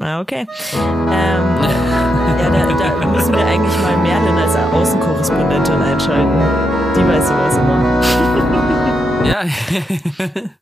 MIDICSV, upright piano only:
0, 0, Header, 1, 2, 480
1, 0, Start_track
1, 0, Key_signature, 4, "major"
1, 0, Tempo, 564440
1, 650, Time_signature, 4, 2, 24, 8
1, 7934, End_track
2, 0, Start_track
2, 0, Title_t, "Upright piano"
2, 0, Program_c, 0, 0
2, 616, Note_on_c, 0, 52, 59
2, 629, Note_off_c, 0, 52, 0
2, 630, Note_on_c, 0, 40, 63
2, 630, Note_on_c, 0, 56, 52
2, 635, Note_on_c, 0, 52, 66
2, 637, Note_on_c, 0, 59, 50
2, 647, Note_on_c, 0, 68, 65
2, 1331, Note_off_c, 0, 40, 0
2, 1331, Note_off_c, 0, 56, 0
2, 1333, Note_off_c, 0, 52, 0
2, 1334, Note_off_c, 0, 59, 0
2, 1339, Note_off_c, 0, 68, 0
2, 1352, Note_on_c, 0, 52, 60
2, 1358, Note_on_c, 0, 56, 52
2, 1366, Note_on_c, 0, 35, 72
2, 1367, Note_on_c, 0, 47, 68
2, 1374, Note_on_c, 0, 59, 51
2, 1381, Note_on_c, 0, 68, 66
2, 2049, Note_off_c, 0, 52, 0
2, 2052, Note_off_c, 0, 56, 0
2, 2057, Note_off_c, 0, 35, 0
2, 2057, Note_off_c, 0, 47, 0
2, 2061, Note_off_c, 0, 59, 0
2, 2064, Note_off_c, 0, 68, 0
2, 2091, Note_on_c, 0, 52, 72
2, 2091, Note_on_c, 0, 56, 56
2, 2091, Note_on_c, 0, 59, 55
2, 2094, Note_on_c, 0, 40, 70
2, 2094, Note_on_c, 0, 68, 64
2, 2297, Note_off_c, 0, 56, 0
2, 2297, Note_off_c, 0, 59, 0
2, 2298, Note_off_c, 0, 40, 0
2, 2298, Note_off_c, 0, 52, 0
2, 2298, Note_off_c, 0, 68, 0
2, 2553, Note_on_c, 0, 52, 56
2, 2565, Note_on_c, 0, 57, 53
2, 2566, Note_off_c, 0, 52, 0
2, 2571, Note_on_c, 0, 52, 67
2, 2575, Note_on_c, 0, 40, 70
2, 2581, Note_on_c, 0, 61, 51
2, 2593, Note_on_c, 0, 69, 62
2, 3254, Note_off_c, 0, 57, 0
2, 3257, Note_off_c, 0, 52, 0
2, 3259, Note_off_c, 0, 40, 0
2, 3261, Note_off_c, 0, 61, 0
2, 3268, Note_off_c, 0, 69, 0
2, 3274, Note_on_c, 0, 52, 69
2, 3277, Note_on_c, 0, 57, 54
2, 3288, Note_on_c, 0, 40, 72
2, 3289, Note_on_c, 0, 61, 55
2, 3301, Note_on_c, 0, 69, 65
2, 3964, Note_off_c, 0, 57, 0
2, 3967, Note_off_c, 0, 52, 0
2, 3969, Note_off_c, 0, 40, 0
2, 3970, Note_off_c, 0, 61, 0
2, 3976, Note_off_c, 0, 69, 0
2, 4009, Note_on_c, 0, 40, 70
2, 4013, Note_on_c, 0, 52, 73
2, 4013, Note_on_c, 0, 57, 56
2, 4015, Note_on_c, 0, 69, 67
2, 4016, Note_on_c, 0, 61, 55
2, 4210, Note_off_c, 0, 40, 0
2, 4212, Note_off_c, 0, 52, 0
2, 4212, Note_off_c, 0, 57, 0
2, 4213, Note_off_c, 0, 61, 0
2, 4213, Note_off_c, 0, 69, 0
2, 4315, Note_on_c, 0, 39, 42
2, 4371, Note_off_c, 0, 39, 0
2, 4378, Note_on_c, 0, 40, 48
2, 4433, Note_off_c, 0, 40, 0
2, 4439, Note_on_c, 0, 41, 59
2, 4490, Note_on_c, 0, 52, 60
2, 4493, Note_off_c, 0, 41, 0
2, 4504, Note_on_c, 0, 58, 55
2, 4508, Note_on_c, 0, 42, 68
2, 4510, Note_on_c, 0, 54, 66
2, 4512, Note_on_c, 0, 61, 56
2, 4524, Note_on_c, 0, 66, 69
2, 5168, Note_off_c, 0, 52, 0
2, 5175, Note_off_c, 0, 58, 0
2, 5177, Note_off_c, 0, 42, 0
2, 5178, Note_off_c, 0, 54, 0
2, 5179, Note_off_c, 0, 61, 0
2, 5185, Note_off_c, 0, 66, 0
2, 5197, Note_on_c, 0, 52, 60
2, 5211, Note_on_c, 0, 58, 55
2, 5213, Note_on_c, 0, 37, 73
2, 5217, Note_on_c, 0, 49, 72
2, 5225, Note_on_c, 0, 61, 56
2, 5233, Note_on_c, 0, 66, 69
2, 5879, Note_off_c, 0, 52, 0
2, 5886, Note_off_c, 0, 58, 0
2, 5887, Note_off_c, 0, 37, 0
2, 5889, Note_off_c, 0, 49, 0
2, 5893, Note_off_c, 0, 61, 0
2, 5897, Note_off_c, 0, 66, 0
2, 5911, Note_on_c, 0, 52, 57
2, 5911, Note_on_c, 0, 61, 57
2, 5912, Note_on_c, 0, 42, 69
2, 5914, Note_on_c, 0, 66, 67
2, 5915, Note_on_c, 0, 54, 70
2, 5917, Note_on_c, 0, 58, 56
2, 6114, Note_off_c, 0, 52, 0
2, 6115, Note_off_c, 0, 42, 0
2, 6115, Note_off_c, 0, 61, 0
2, 6116, Note_off_c, 0, 54, 0
2, 6116, Note_off_c, 0, 66, 0
2, 6117, Note_off_c, 0, 58, 0
2, 6376, Note_on_c, 0, 51, 61
2, 6387, Note_on_c, 0, 59, 52
2, 6392, Note_on_c, 0, 47, 65
2, 6396, Note_on_c, 0, 35, 65
2, 6397, Note_on_c, 0, 61, 53
2, 6410, Note_on_c, 0, 66, 62
2, 7062, Note_off_c, 0, 51, 0
2, 7068, Note_off_c, 0, 59, 0
2, 7070, Note_off_c, 0, 47, 0
2, 7072, Note_off_c, 0, 35, 0
2, 7073, Note_off_c, 0, 61, 0
2, 7079, Note_off_c, 0, 66, 0
2, 7082, Note_on_c, 0, 51, 54
2, 7091, Note_on_c, 0, 59, 54
2, 7094, Note_on_c, 0, 30, 69
2, 7094, Note_on_c, 0, 42, 72
2, 7097, Note_on_c, 0, 61, 54
2, 7109, Note_on_c, 0, 66, 65
2, 7792, Note_off_c, 0, 51, 0
2, 7796, Note_off_c, 0, 59, 0
2, 7798, Note_off_c, 0, 30, 0
2, 7798, Note_off_c, 0, 42, 0
2, 7799, Note_off_c, 0, 61, 0
2, 7805, Note_off_c, 0, 66, 0
2, 7821, Note_on_c, 0, 61, 50
2, 7822, Note_on_c, 0, 35, 64
2, 7822, Note_on_c, 0, 51, 60
2, 7825, Note_on_c, 0, 47, 68
2, 7825, Note_on_c, 0, 66, 65
2, 7826, Note_on_c, 0, 59, 52
2, 7934, Note_off_c, 0, 35, 0
2, 7934, Note_off_c, 0, 47, 0
2, 7934, Note_off_c, 0, 51, 0
2, 7934, Note_off_c, 0, 59, 0
2, 7934, Note_off_c, 0, 61, 0
2, 7934, Note_off_c, 0, 66, 0
2, 7934, End_track
0, 0, End_of_file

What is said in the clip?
Ah, okay. Ähm, ja, da, da müssen wir eigentlich mal Merlin als Außenkorrespondentin einschalten. Die weiß sowas immer. ja.